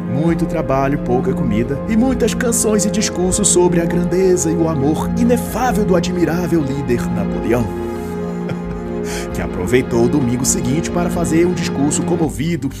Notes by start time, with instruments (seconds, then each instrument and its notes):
Already playing: synth drone F2 F3, ambient pad F3 A#3 D#4 G#4 C5, synth texture G#3 G#4
4.84 ambient pad F4
11.12 ambient pad D#4